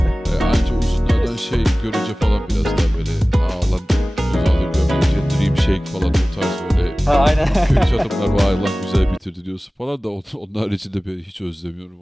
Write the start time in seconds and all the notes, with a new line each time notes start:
Already playing: D#1 F#3 A#3 C#4 D#4 F#4 C#5
0.25 D#1, open hi-hat
0.40 D#1 F#3 A#3 C#4 D#4 F#4 C#5, closed hi-hat
0.53 kick, snare, closed hi-hat
0.68 muted clean electric guitar stroke
0.82 open hi-hat
0.97 closed hi-hat
1.09 D#1 D#4 F#4 C#5, kick, closed hi-hat
1.37 muted clean electric guitar stroke, open hi-hat
1.53 D#1, muted clean electric guitar stroke, cross-stick, closed hi-hat
1.66 kick, snare, closed hi-hat
1.93 F#3 A#3 C#4 D#4 F#4 C#5, open hi-hat
2.09 closed hi-hat
2.21 G#1 B3 G#4 A#4, kick, closed hi-hat
2.50 G#1, open hi-hat
2.65 G#1 G#3 A#3 B3 D#4 G#4 A#4, closed hi-hat
2.78 kick, snare, closed hi-hat
2.93 muted clean electric guitar stroke
3.06 open hi-hat
3.21 kick, closed hi-hat
3.33 B3 G#4 B4, kick, closed hi-hat
3.49 snare, closed hi-hat
3.62 G#1, muted clean electric guitar stroke, open hi-hat
3.77 muted clean electric guitar stroke, closed hi-hat
3.90 G#3 A#3 B3 D#4 G#4, kick, snare, closed hi-hat
4.18 B1 B3 G#4 A#4, open hi-hat
4.33 E3 B3 C#4 G#4 D#5, closed hi-hat
4.46 C#2 C#4 E4 B4, kick, closed hi-hat
4.74 C#2, open hi-hat
4.89 C#2 E3 B3 C#4 E4 G#4 B4 D#5, closed hi-hat
5.02 kick, snare, closed hi-hat
5.18 muted clean electric guitar stroke
5.30 open hi-hat
5.45 closed hi-hat
5.58 C#2 C#4 E4 B4, kick, closed hi-hat
5.86 muted clean electric guitar stroke, open hi-hat
6.01 C#2, muted clean electric guitar stroke, cross-stick, closed hi-hat
6.14 kick, snare, closed hi-hat
6.41 F#3 A#3 C#4 E4 F#4 G#4 A#4, open hi-hat
6.58 closed hi-hat
6.70 F#1, kick, closed hi-hat
6.98 F#1, open hi-hat
7.13 F#1 F#3 A#3 C#4 E4 F#4 G#4 C#5, closed hi-hat
7.26 kick, snare, closed hi-hat
7.41 muted clean electric guitar stroke
7.55 open hi-hat
7.70 kick, closed hi-hat
7.82 F#1 E4 F#4 A#4, kick, closed hi-hat
7.98 snare
8.10 F#3 A#3 C#4 E4 G#4, muted clean electric guitar stroke, open hi-hat
8.25 F#1, muted clean electric guitar stroke, closed hi-hat
8.37 F#3 A#3 C#4 D#4 F#4, kick, snare, closed hi-hat
8.66 D#4 F#4 C#5, open hi-hat
8.83 closed hi-hat
8.95 D#1, kick, closed hi-hat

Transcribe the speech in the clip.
E, Anca uzunlardan şey görünce falan biraz daha böyle aa lan uzun zamandır görmüyor. İşte Dream Shake falan o tarz böyle ha aynen. 2-3 adımlar vay lan güzel bitirdi diyorsun falan da on- onun haricinde ben hiç özlemiyorum